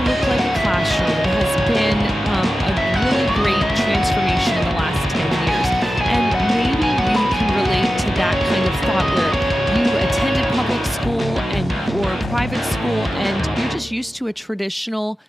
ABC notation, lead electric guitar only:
X:1
M:4/4
L:1/8
Q:1/4=178
K:F#dor
V:1 name="Lead electric guitar"
d c f e2 d2 c- | c3 z4 z | e f c d2 e2 f- | f3 z4 z |
g f a g2 f2 z | g f b g2 f2 z | d c2 z c d2 c- | c6 z2 |
z8 | z8 | z8 |]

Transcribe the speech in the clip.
look like a classroom has been um, a really great transformation in the last 10 years. And maybe you can relate to that kind of thought where you attended public school and or private school and you're just used to a traditional